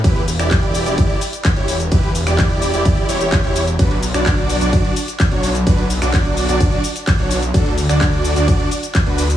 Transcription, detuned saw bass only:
X:1
M:4/4
L:1/16
Q:1/4=128
K:Edor
V:1 name="Detuned saw bass" clef=bass
E,,,3 E,,,4 E,,,3 z3 E,,,3 | E,,,3 E,,,4 E,,,3 E,,,3 E,,,3 | B,,,3 B,,,4 B,,,3 z3 B,,,3 | B,,,3 B,,,4 B,,,3 z3 B,,,3 |
D,,3 D,,4 D,,3 z3 D,,3 |]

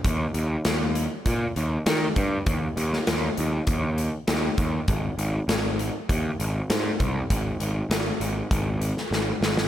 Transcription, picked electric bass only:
X:1
M:4/4
L:1/8
Q:1/4=99
K:Eb
V:1 name="Picked electric bass" clef=bass
E,, E,, E,,2 B,, E,, E, G,, | E,, E,, E,, E,, E,,2 E,, E,, | A,,, A,,, A,,,2 E,, A,,, A,, C,, | A,,, A,,, A,,, A,,, A,,,2 A,,, A,,, |]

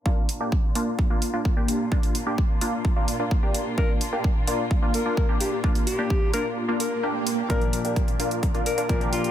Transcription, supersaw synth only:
X:1
M:4/4
L:1/16
Q:1/4=129
K:Bb
V:1 name="Supersaw synth"
[B,DF]2 z [B,DG] z2 [B,DF]3 [B,DF]2 [B,DF]2 [B,DG]3 | [B,DF]2 z [B,DG] z2 [B,DF]3 [B,DF]2 [B,DF]2 [B,DG]3 | [B,DF]2 z [B,DG] z2 [B,DF]3 [B,DF]2 [B,DF]2 [B,DG]3 | [B,DF]2 z [B,DG] z2 [B,DF]3 [B,DF]2 z [B,DG]4 |
[B,DF]2 z [B,DG] z2 [B,DF]3 [B,DF]2 [B,DF]2 [B,DG]3 |]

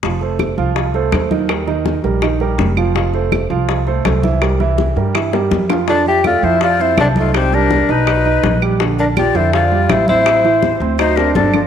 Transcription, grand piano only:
X:1
M:4/4
L:1/8
Q:1/4=164
K:F
V:1 name="Grand piano"
[F,Ff] [A,Ac]2 [F,Ff]2 [A,Ac] A, [_E,_E_e] | [G,GB] [_E,_E_e]2 [G,GB] [E,Ee] [G,GB]2 [F,Ff] | [F,Ff] [A,Ac]2 [F,Ff]2 [A,Ac] [A,Ac] [E,Ee] | [G,GB] [E,Ee]2 [G,GB] [E,Ee] [G,GB]2 [F,Ff] |
[F,F]2 [A,A] [F,F]2 [Cc]2 [_E_e]- | [_E_e] [G,G]2 [Ee] [^F,^F] [^D^d]2 [G,G] | [D,D]2 [F,F] [D,D]2 [G,G]2 [Cc]- | [Cc] [E,E]2 [Cc] [^F,^F] [Cc]2 [=F,=F] |]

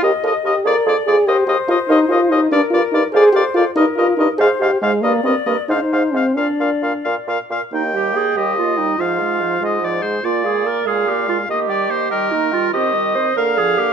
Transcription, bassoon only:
X:1
M:6/8
L:1/8
Q:3/8=96
K:Eblyd
V:1 name="Bassoon" clef=bass
E,, E,, E,, F,, F,, F,, | E,, E,, E,, E,, E,, E,, | [K:Eb] G,, G,, G,, F,, F,, F,, | G,, G,, G,, A,, A,, A,, |
G,, G,, G,, A,, A,, A,, | B,, B,, B,, B,, B,, B,, | E,,3 E,,3 | A,,3 A,,3 |
B,,3 B,,3 | E,3 E,3 | E,3 D,3 |]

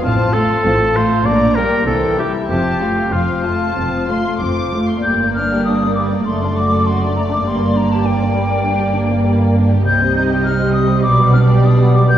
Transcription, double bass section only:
X:1
M:4/4
L:1/8
Q:1/4=99
K:F
V:1 name="Double bass section" clef=bass
A,,,2 A,,,2 B,,,2 C,,2 | F,,,2 F,,,2 F,,,2 F,,,2 | [K:Gm] G,,,4 ^F,,,4 | G,,,8 |
C,,4 =B,,,4 |]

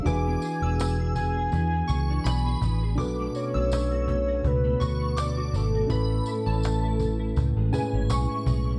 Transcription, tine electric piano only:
X:1
M:4/4
L:1/8
Q:"Swing 16ths" 1/4=82
K:A
V:1 name="Tine electric piano"
[DFGB]8 | [DFAB]8 | [CEB]4- [CEB] [CEGB]3 |]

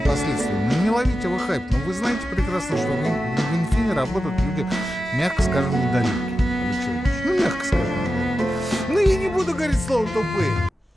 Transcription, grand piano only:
X:1
M:4/4
L:1/8
Q:1/4=90
K:D
V:1 name="Grand piano"
[A,Fd] [A,Fd]4 z3 | [A,Fc] [A,Fe]4 z3 | [A,Fe] [A,Ff]4 z2 [A,=F=c]- | [A,=F=c] [A,Fc]4 z3 |]
V:2 name="Grand piano" clef=bass
[D,,D,]8 | [A,,,A,,]8 | [F,,,F,,]6- [F,,,F,,] [=F,,,=F,,]- | [=F,,,=F,,]6- [F,,,F,,] z |]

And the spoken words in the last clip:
последствий. Ну, не ловите вы хайп. Ну, вы знаете прекрасно, что в Минфине работают люди, мягко скажем, недалекие. Алексей Валерьевич. Ну, мягко скажем, недалекие. Ну, я не буду говорить слово «тупые».